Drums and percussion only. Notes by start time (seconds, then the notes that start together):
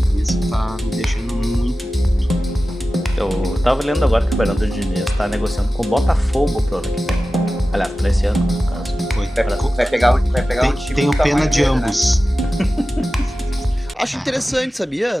0.03 kick, tambourine
0.18 tambourine
0.28 closed hi-hat, high tom
0.42 mid tom, tambourine
0.53 kick, tambourine
0.68 tambourine
0.79 closed hi-hat
0.92 mid tom, high tom, tambourine
1.04 finger snap, kick, tambourine
1.18 tambourine
1.29 closed hi-hat
1.43 tambourine
1.54 kick, high tom, tambourine
1.68 tambourine
1.80 closed hi-hat
1.93 closed hi-hat, tambourine
2.05 kick, tambourine
2.18 high tom, tambourine
2.30 closed hi-hat
2.44 tambourine
2.55 kick, tambourine
2.68 tambourine
2.80 closed hi-hat, high tom
2.94 mid tom, tambourine
3.05 finger snap, kick, tambourine
3.20 tambourine
3.31 closed hi-hat, mid tom
3.45 high tom, tambourine
3.56 kick, tambourine
3.69 tambourine
3.81 closed hi-hat
3.95 closed hi-hat, tambourine
4.07 kick, high tom, tambourine
4.21 tambourine
4.32 closed hi-hat
4.45 mid tom, tambourine
4.57 kick, tambourine
4.71 high tom, tambourine
4.82 closed hi-hat
4.96 mid tom, tambourine
5.06 finger snap, kick, tambourine
5.21 tambourine
5.33 closed hi-hat, high tom
5.46 tambourine
5.58 kick, tambourine
5.71 tambourine
5.83 closed hi-hat
5.97 closed hi-hat, high tom, tambourine
6.08 kick, tambourine
6.23 tambourine
6.33 closed hi-hat
6.47 mid tom, tambourine
6.58 kick, high tom, tambourine
6.72 tambourine
6.84 closed hi-hat
6.97 mid tom, tambourine
7.09 finger snap, kick, tambourine
7.23 high tom, tambourine
7.34 closed hi-hat, mid tom
7.48 tambourine
7.59 kick, tambourine
7.73 high tom, tambourine
7.85 closed hi-hat
7.98 closed hi-hat, tambourine
8.10 kick, tambourine
8.23 tambourine
8.35 closed hi-hat, high tom
8.49 mid tom, tambourine
8.60 kick, tambourine
8.74 tambourine
8.85 closed hi-hat
8.99 mid tom, high tom, tambourine
9.10 finger snap, kick, tambourine
9.25 tambourine
9.36 closed hi-hat
9.49 tambourine
9.61 kick, high tom, tambourine
9.74 tambourine
9.86 closed hi-hat
10.00 closed hi-hat, tambourine
10.11 kick, tambourine
10.25 high tom, tambourine
10.37 closed hi-hat
10.51 tambourine
10.62 kick, tambourine
10.76 tambourine
10.87 closed hi-hat, high tom
11.01 mid tom, tambourine
11.12 finger snap, kick, tambourine
11.26 tambourine
11.38 closed hi-hat, mid tom
11.51 high tom, tambourine
11.63 kick, tambourine
11.77 tambourine
11.88 closed hi-hat
12.02 closed hi-hat, tambourine
12.13 kick, high tom, tambourine
12.27 tambourine
12.38 closed hi-hat
12.52 mid tom, tambourine
12.64 kick, tambourine
12.78 high tom, tambourine
12.89 closed hi-hat
13.03 mid tom, tambourine
13.14 finger snap, kick, tambourine
13.28 tambourine
13.39 closed hi-hat, high tom
13.52 tambourine
13.65 kick, tambourine
13.77 tambourine
13.90 closed hi-hat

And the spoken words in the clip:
Isso tá me deixando muito puto. Eu tava lendo agora que o Fernando Diniz está negociando com o Botafogo pro ano que vem. Aliás, para esse ano, no caso. Vai, vai pegar, vai pegar tem, um time Tenho pena de dele, né? ambos. Né? Acho interessante, sabia?